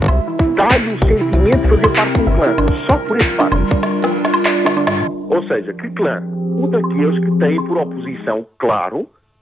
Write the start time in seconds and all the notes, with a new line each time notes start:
0.02 kick
0.04 kick
0.06 C2 C3 E5, kick, closed hi-hat, high woodblock
0.22 C4
0.28 E4
0.39 E4, kick
0.51 E4
0.71 kick, clap, closed hi-hat
0.88 A#4, closed hi-hat
1.02 A#1 G4, kick
1.21 E4, closed hi-hat
1.23 closed hi-hat
1.27 closed hi-hat
1.29 closed hi-hat
1.31 closed hi-hat
1.33 C2 E4, closed hi-hat
1.52 E4, kick, closed hi-hat
1.64 C2
1.84 G4, kick, closed hi-hat, high woodblock
1.96 clap, closed hi-hat
2.15 kick, closed hi-hat
2.27 G1 E5
2.46 E4
2.58 G1 G3 D4, closed hi-hat, high woodblock
2.67 F4, kick
2.77 closed hi-hat
2.85 D4
2.89 kick
3.09 closed hi-hat
3.21 F4, kick, clap, closed hi-hat
3.40 D4, closed hi-hat, high woodblock
3.52 F1 D4, high woodblock
3.71 D4, kick, closed hi-hat
3.74 closed hi-hat
3.77 closed hi-hat
3.80 snare, closed hi-hat
3.83 closed hi-hat
3.88 closed hi-hat
3.93 closed hi-hat
3.98 closed hi-hat
4.02 F4, snare, closed hi-hat
4.25 snare
4.34 closed hi-hat, high woodblock
4.35 closed hi-hat
4.42 snare, clap, closed hi-hat
4.45 D5, closed hi-hat, high woodblock
4.65 D4, snare
4.77 D4, high woodblock
4.87 snare
4.96 closed hi-hat
5.08 F3, closed hi-hat, high woodblock
5.25 C4, closed hi-hat
5.53 G4
5.59 closed hi-hat
5.66 G#4
5.70 closed hi-hat
5.90 closed hi-hat
6.21 closed hi-hat
6.33 closed hi-hat
6.52 closed hi-hat
6.84 closed hi-hat, high woodblock
6.96 closed hi-hat
7.15 closed hi-hat
7.58 G#3, closed hi-hat, high woodblock
7.77 closed hi-hat
7.84 D#4
8.09 closed hi-hat
8.21 closed hi-hat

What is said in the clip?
dá-lhe o sentimento de fazer parte de um clã, só por esse facto. Claro. Ou seja, que clã? O daqueles que têm por oposição, claro,